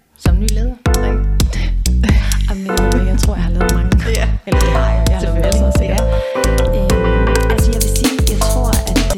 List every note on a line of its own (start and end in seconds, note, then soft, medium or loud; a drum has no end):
0.26 0.64 G1 medium
0.26 kick loud
0.49 closed hi-hat loud
0.63 0.69 F1 medium
0.86 0.93 B3 medium
0.86 0.93 F4 medium
0.86 0.93 A4 medium
0.86 kick loud
0.94 1.48 G1 medium
0.94 1.08 B3 medium
0.94 1.08 F4 medium
0.94 1.08 A4 medium
0.94 closed hi-hat loud
1.40 kick loud
1.40 closed hi-hat loud
1.54 1.82 F1 medium
1.86 2.04 B1 medium
1.86 closed hi-hat loud
2.09 2.47 G1 medium
2.09 kick loud
2.32 closed hi-hat loud
2.46 2.52 F1 medium
2.69 2.76 B3 medium
2.69 2.76 F4 medium
2.69 2.76 A4 medium
2.77 3.31 G1 loud
2.77 2.92 B3 medium
2.77 2.92 F4 medium
2.77 2.92 A4 medium
2.77 closed hi-hat loud
2.92 closed hi-hat medium
3.23 kick loud
3.23 closed hi-hat loud
3.38 3.65 F1 medium
3.61 3.68 B3 medium
3.61 3.68 F4 medium
3.61 3.68 A4 medium
3.69 3.87 A1 medium
3.69 closed hi-hat loud
3.92 4.31 A1 medium
3.92 kick loud
4.15 closed hi-hat loud
4.29 4.35 G1 medium
4.52 4.59 C4 medium
4.52 4.59 G4 medium
4.52 4.59 B4 medium
4.52 kick loud
4.61 5.14 A1 loud
4.61 4.75 C4 medium
4.61 4.75 G4 medium
4.61 4.75 B4 medium
4.61 closed hi-hat medium
4.75 4.91 E5 medium
5.07 kick loud
5.07 closed hi-hat loud
5.21 5.48 G1 medium
5.44 5.96 D5 medium
5.52 5.70 C2 loud
5.52 closed hi-hat loud
5.75 6.14 A1 medium
5.75 kick loud
5.98 6.07 C5 medium
5.98 closed hi-hat loud
6.12 6.18 G1 medium
6.12 6.18 C5 medium
6.35 6.42 C4 medium
6.35 6.42 G4 medium
6.35 6.42 B4 medium
6.44 6.66 A1 loud
6.44 6.58 C4 medium
6.44 6.58 G4 medium
6.44 6.58 B4 medium
6.44 closed hi-hat medium
6.58 6.88 C5 medium
6.58 closed hi-hat medium
6.67 6.91 E1 medium
6.90 7.54 A1 loud
6.90 7.02 C4 medium
6.90 7.02 G4 medium
6.90 7.27 A4 medium
6.90 7.02 B4 medium
6.90 kick loud
6.90 closed hi-hat loud
7.04 7.21 C4 medium
7.04 7.21 G4 medium
7.04 7.21 B4 loud
7.27 7.44 C4 medium
7.27 7.44 G4 medium
7.27 7.44 B4 loud
7.27 cross-stick medium
7.36 cross-stick medium
7.36 closed hi-hat loud
7.50 cross-stick medium
7.58 7.97 G1 loud
7.58 kick loud
7.58 cabasa medium
7.73 closed hi-hat soft
7.73 cabasa soft
7.81 closed hi-hat loud
7.81 cabasa medium
7.96 8.02 F1 medium
7.96 closed hi-hat medium
7.96 cabasa soft
8.04 snare loud
8.04 cabasa medium
8.19 kick loud
8.19 cabasa soft
8.27 8.80 G1 loud
8.27 closed hi-hat loud
8.27 cabasa medium
8.41 8.57 E5 medium
8.41 closed hi-hat medium
8.41 cabasa soft
8.50 cabasa medium
8.64 cabasa soft
8.73 kick loud
8.73 snare medium
8.73 closed hi-hat loud
8.73 cabasa loud
8.87 9.13 F1 medium
8.87 closed hi-hat medium
8.87 cabasa soft
8.96 snare loud
8.96 cabasa soft
9.10 9.13 D5 medium
9.10 closed hi-hat medium